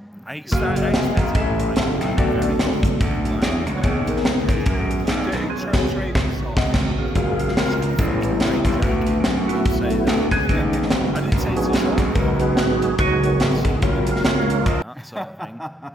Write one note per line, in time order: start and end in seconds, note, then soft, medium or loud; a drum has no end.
0.51 0.87 F#1 medium
0.51 1.33 F#3 medium
0.51 0.70 A#3 medium
0.51 1.33 A#3 medium
0.51 0.70 F#4 medium
0.51 1.33 G#4 medium
0.51 0.70 G#4 medium
0.51 1.33 F5 medium
0.51 0.71 F5 medium
0.51 kick medium
0.51 closed hi-hat medium
0.76 1.34 A#3 medium
0.76 1.34 F#4 medium
0.76 1.34 G#4 medium
0.76 0.81 D5 medium
0.76 closed hi-hat medium
0.82 1.34 D#5 medium
0.93 1.14 F1 medium
0.93 1.17 F5 medium
0.93 1.17 G#5 medium
0.93 snare loud
0.93 closed hi-hat medium
1.17 1.32 G#1 medium
1.17 1.58 F#5 soft
1.17 1.57 A#5 medium
1.17 kick medium
1.17 closed hi-hat medium
1.35 1.70 A1 medium
1.35 1.97 A2 medium
1.35 2.16 G3 medium
1.35 2.04 C#4 medium
1.35 2.16 C#4 medium
1.35 2.16 E4 medium
1.35 2.04 G4 medium
1.35 2.16 A4 medium
1.35 2.04 A4 medium
1.35 1.41 D#5 medium
1.35 kick loud
1.35 closed hi-hat medium
1.41 1.79 E5 medium
1.60 closed hi-hat medium
1.76 1.97 F#1 loud
1.76 2.00 F#5 soft
1.76 1.99 A5 medium
1.76 snare medium
1.76 closed hi-hat medium
2.00 2.15 B1 medium
2.00 2.41 E5 medium
2.00 2.40 G5 medium
2.00 snare soft
2.00 closed hi-hat medium
2.17 2.53 D2 medium
2.17 2.79 D3 medium
2.17 3.80 F#3 medium
2.17 3.80 B3 medium
2.17 2.35 B3 medium
2.17 3.80 D4 medium
2.17 2.36 F#4 medium
2.17 3.39 A4 medium
2.17 2.36 A4 medium
2.17 2.36 D5 medium
2.17 kick loud
2.17 closed hi-hat medium
2.42 3.00 B3 medium
2.42 3.00 F#4 medium
2.42 3.00 A4 medium
2.42 3.00 D5 medium
2.42 closed hi-hat medium
2.59 2.94 C#2 medium
2.59 snare loud
2.59 closed hi-hat medium
2.83 kick medium
2.83 closed hi-hat medium
3.01 3.36 D2 medium
3.01 kick loud
3.01 closed hi-hat medium
3.25 closed hi-hat medium
3.42 3.63 E2 medium
3.42 3.66 G#4 soft
3.42 3.65 C#5 medium
3.42 snare medium
3.42 closed hi-hat medium
3.66 3.81 C#2 medium
3.66 4.06 C#5 medium
3.66 4.05 F#5 medium
3.66 closed hi-hat medium
3.83 4.19 D#2 medium
3.83 4.45 D#3 medium
3.83 5.47 D#3 medium
3.83 4.01 B3 medium
3.83 5.47 B3 medium
3.83 5.47 C#4 medium
3.83 4.01 D#4 medium
3.83 4.02 G#4 medium
3.83 5.47 G#4 medium
3.83 4.02 C#5 medium
3.83 kick medium
3.83 closed hi-hat medium
4.07 4.66 B3 medium
4.07 4.66 D#4 medium
4.07 4.66 G#4 medium
4.07 4.66 A#4 medium
4.07 closed hi-hat medium
4.16 snare soft
4.25 4.46 C#2 medium
4.25 snare loud
4.25 closed hi-hat medium
4.48 4.63 G#2 medium
4.48 kick medium
4.48 closed hi-hat medium
4.66 5.02 F#2 medium
4.66 kick loud
4.66 closed hi-hat medium
4.91 closed hi-hat medium
5.07 5.29 D#2 medium
5.07 snare medium
5.07 closed hi-hat medium
5.32 5.47 B1 medium
5.32 snare soft
5.32 closed hi-hat medium
5.50 5.55 F3 medium
5.50 6.31 B3 medium
5.50 6.31 C#4 medium
5.50 6.31 G#4 medium
5.55 6.34 F#3 medium
5.73 5.85 C#2 medium
5.73 5.85 B3 medium
5.73 5.85 F#4 medium
5.73 5.86 G#4 medium
5.73 5.86 C#5 medium
5.73 kick loud
5.73 snare loud
5.73 crash medium
6.15 6.27 C#2 medium
6.15 kick loud
6.15 snare medium
6.32 7.14 D#3 medium
6.32 7.14 B3 medium
6.32 6.97 C#4 medium
6.32 6.38 F4 medium
6.38 7.17 F#4 medium
6.57 6.69 C#2 medium
6.57 6.69 D#5 medium
6.57 6.69 F#5 medium
6.57 kick loud
6.57 snare medium
6.74 6.91 C#2 loud
6.74 kick medium
6.74 snare loud
6.74 crash medium
6.98 7.57 C#4 medium
6.98 7.53 G#4 medium
6.98 7.77 F5 medium
7.15 7.51 F#1 medium
7.15 7.80 G#3 medium
7.15 7.45 G#3 medium
7.15 7.45 A#3 soft
7.15 7.81 F4 medium
7.15 7.46 F4 medium
7.15 7.81 F#4 medium
7.15 7.81 A#4 medium
7.15 kick medium
7.15 closed hi-hat medium
7.39 closed hi-hat medium
7.48 snare soft
7.57 7.92 C#2 medium
7.57 7.97 C#4 medium
7.57 7.97 F4 medium
7.57 8.01 A#4 medium
7.57 snare loud
7.57 closed hi-hat medium
7.82 closed hi-hat medium
7.98 8.34 A1 medium
7.98 8.61 A2 medium
7.98 8.18 G3 medium
7.98 8.78 G3 soft
7.98 8.78 B3 soft
7.98 8.18 C#4 medium
7.98 8.79 C#4 medium
7.98 8.18 E4 medium
7.98 8.79 E4 soft
7.98 8.85 G4 medium
7.98 8.19 A4 medium
7.98 kick loud
7.98 closed hi-hat medium
8.23 8.69 G3 medium
8.23 8.69 C#4 medium
8.23 8.69 E4 medium
8.23 8.69 B4 medium
8.23 closed hi-hat medium
8.40 8.61 C#2 medium
8.40 snare medium
8.40 closed hi-hat medium
8.64 8.79 B1 medium
8.64 kick medium
8.64 closed hi-hat medium
8.82 9.18 D2 medium
8.82 9.44 D3 medium
8.82 9.47 A3 medium
8.82 9.48 A3 medium
8.82 9.47 B3 medium
8.82 9.47 D4 medium
8.82 9.47 F#4 medium
8.82 9.48 F#4 medium
8.82 9.48 B4 medium
8.82 kick medium
8.82 closed hi-hat medium
9.06 closed hi-hat medium
9.24 9.67 F#2 medium
9.24 snare loud
9.24 closed hi-hat medium
9.48 10.04 F#3 medium
9.48 10.28 A3 medium
9.48 10.28 B3 medium
9.48 10.05 E4 medium
9.48 10.27 F#4 medium
9.48 closed hi-hat medium
9.65 10.01 B1 medium
9.65 kick loud
9.65 closed hi-hat medium
9.90 10.35 A3 medium
9.90 10.35 D4 medium
9.90 10.35 F#4 medium
9.90 10.36 A4 medium
9.90 closed hi-hat medium
10.07 10.28 D2 medium
10.07 snare medium
10.07 closed hi-hat medium
10.31 10.46 C#2 medium
10.31 10.89 B3 medium
10.31 10.48 C#4 medium
10.31 10.87 G#4 medium
10.31 kick medium
10.31 snare soft
10.31 closed hi-hat medium
10.48 10.85 D#2 medium
10.48 11.11 D#3 medium
10.48 11.11 G#3 soft
10.48 11.14 G#3 medium
10.48 11.14 C#4 medium
10.48 10.89 C#4 medium
10.48 11.14 D#4 medium
10.48 11.12 D#4 medium
10.48 11.14 B4 medium
10.48 kick medium
10.48 closed hi-hat medium
10.73 closed hi-hat medium
10.82 snare soft
10.90 11.26 F#1 medium
10.90 11.55 B3 medium
10.90 11.13 C#4 medium
10.90 11.29 F#4 medium
10.90 snare loud
10.90 closed hi-hat medium
11.14 11.30 G#3 medium
11.14 11.30 C#4 soft
11.14 11.31 D#4 soft
11.14 closed hi-hat medium
11.32 11.68 A#1 medium
11.32 11.55 C#4 soft
11.32 12.12 F#4 medium
11.32 11.43 A#4 medium
11.32 kick loud
11.32 closed hi-hat medium
11.56 12.02 G#3 medium
11.56 12.12 B3 medium
11.56 12.12 C#4 medium
11.56 12.02 C#4 medium
11.56 12.02 D#4 medium
11.56 12.17 G#4 loud
11.56 12.03 B4 medium
11.56 closed hi-hat medium
11.73 11.95 B1 medium
11.73 snare medium
11.73 closed hi-hat medium
11.98 12.13 B1 medium
11.98 kick medium
11.98 snare soft
11.98 closed hi-hat medium
12.14 12.58 C#2 medium
12.14 12.77 C#3 medium
12.14 12.95 F#3 medium
12.14 12.80 G#3 medium
12.14 12.95 B3 medium
12.14 12.80 C#4 medium
12.14 12.95 D#4 medium
12.14 12.80 F#4 medium
12.14 12.39 F#4 medium
12.14 12.21 A#4 medium
12.14 12.39 A#4 medium
12.14 kick medium
12.14 closed hi-hat medium
12.21 12.83 B4 medium
12.40 12.95 F#4 medium
12.40 12.95 G#4 medium
12.40 12.79 B4 loud
12.40 closed hi-hat medium
12.57 12.93 G#1 medium
12.57 snare loud
12.57 closed hi-hat medium
12.82 closed hi-hat medium
12.99 13.34 C#2 medium
12.99 13.61 C#3 medium
12.99 13.62 F#3 soft
12.99 13.19 B3 medium
12.99 13.42 B3 soft
12.99 13.19 D#4 medium
12.99 13.41 D#4 soft
12.99 13.19 F#4 medium
12.99 13.79 F#4 medium
12.99 13.41 G#4 medium
12.99 13.19 C#5 medium
12.99 13.43 C#5 medium
12.99 kick loud
12.99 closed hi-hat medium
13.23 13.69 B3 medium
13.23 13.69 D#4 medium
13.23 13.69 F#4 medium
13.23 13.69 A#4 medium
13.23 closed hi-hat medium
13.40 13.76 G#1 medium
13.40 13.81 B3 medium
13.40 13.81 D#4 medium
13.40 13.85 G#4 medium
13.40 snare medium
13.40 closed hi-hat medium
13.65 kick medium
13.65 closed hi-hat medium
13.82 14.18 F#1 medium
13.82 14.47 A#3 medium
13.82 14.63 C#4 medium
13.82 14.48 F4 medium
13.82 14.48 F#4 medium
13.82 14.22 A#4 loud
13.82 14.48 C#5 medium
13.82 kick medium
13.82 closed hi-hat medium
14.07 14.64 G#3 soft
14.07 14.64 A#3 soft
14.07 14.65 F5 medium
14.07 closed hi-hat medium
14.16 snare soft
14.24 14.60 C#2 medium
14.24 14.82 F4 medium
14.24 14.65 A#4 medium
14.24 14.62 C#5 medium
14.24 snare loud
14.24 closed hi-hat medium
14.50 closed hi-hat medium
14.59 14.66 D5 medium
14.66 14.82 A#1 loud
14.66 14.82 A#4 medium
14.66 14.82 D#5 medium
14.66 kick loud
14.66 closed hi-hat medium